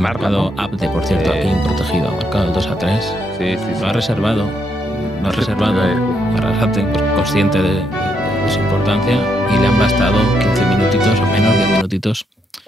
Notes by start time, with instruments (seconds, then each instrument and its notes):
0.16 double bass section C#2, cello section C#2, viola section E4 A4, violin section A5
0.37 viola section E4 A4, violin section A5
0.59 viola section E4 A4, violin section A5
0.80 double bass section C#2, cello section C#2, bassoon G3, viola section E4 A4, violin section G5 A5
1.02 viola section E4 A4, violin section A5
1.23 bassoon A3, viola section E4 A4, violin section A5
1.45 double bass section D2, cello section D2, bassoon B3, viola section F#4 A4, violin section A5 B5
1.67 viola section F#4 A4, violin section A5
1.88 bassoon A3, viola section F#4 A4, violin section A5
2.10 double bass section D2, cello section D2, bassoon F#3, viola section F#4 A4, violin section F#5 A5
2.32 viola section F#4 A4, violin section A5
2.54 viola section F#4 A4, violin section A5
2.76 double bass section G1, cello section G2, bassoon A3, viola section E4 B4, violin section G5 A5
3.21 bassoon G3, violin section G5
3.42 double bass section A1, cello section A2, bassoon F#3, viola section E4 C#5, violin section F#5 G5
3.88 bassoon E3, violin section E5
4.11 cello section D2, double bass section D2, bassoon D3, viola section D4 D5, violin section D5 F#5
4.80 viola section F#4
5.03 viola section E4
5.26 viola section C#4 D4, violin section A4, trumpet C#5
5.48 double bass section B1, cello section B2, violin section B3 G4, bassoon B3, clarinet B3, viola section B3, french horn section B3, trumpet B4, flute section B4
6.14 double bass section A1, cello section A2, violin section A3 F#4, bassoon A3, french horn section A3, clarinet A3, viola section A3, trumpet A4, flute section A4
6.82 double bass section D2, cello section D3, bassoon D4, violin section D4 A4, clarinet D4, viola section D4, french horn section D4, trumpet D5, flute section D5
7.92 double bass section F#2, cello section F#3, bassoon F#4, clarinet F#4, viola section F#4, violin section F#4 D5, french horn section F#4, trumpet F#5, flute section F#5
8.14 double bass section G1, cello section G2, bassoon G3, french horn section B3 D4, violin section B3 C#5, viola section E4, clarinet G4, trumpet E5, flute section B5
8.79 french horn section B3 D4, viola section D4, violin section B4, trumpet D5
9.46 double bass section B1, cello section B2, french horn section B3 D4, viola section G4, violin section D5, trumpet G5
10.12 french horn section B3 D4, viola section D4, violin section B4, trumpet D5
10.34 viola section E4, violin section C#5, trumpet E5
10.55 viola section F#4, violin section D5, trumpet F#5
10.78 double bass section G1, cello section G2, bassoon G3, violin section B3 B4, french horn section B3 E4, viola section E4, clarinet E4, trumpet E5, flute section B5
10.99 viola section F#4, violin section D5, trumpet F#5
11.22 viola section G4, violin section E5, trumpet G5